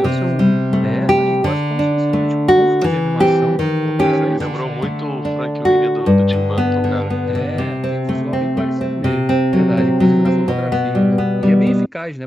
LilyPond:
\new Staff \with { instrumentName = "Nylon-string guitar" } { \time 2/4 \key g \major \tempo 4 = 82 << { r4. g'8 | r4. fis'8 | r8 g'8 r8 g'8 | r4. fis'8 |
\tuplet 3/2 { r4 b8 } r4 | \tuplet 3/2 { r8 c'4 } r4 | \tuplet 3/2 { r8 c'4 } r4 | \tuplet 3/2 { r8 b4 } r4 | } \\ { c8 g8 a4 | d8 d'8 a4 | e8 c'8 ees8 des'8 | d8 a8 d'4 |
\tuplet 3/2 { g,8 d4 d8 b8 d8 } | \tuplet 3/2 { c4 a8 c'8 a8 c'8 } | \tuplet 3/2 { c4 fis8 c'8 fis8 c'8 } | \tuplet 3/2 { b,4 g8 b8 g8 b8 } | } >> }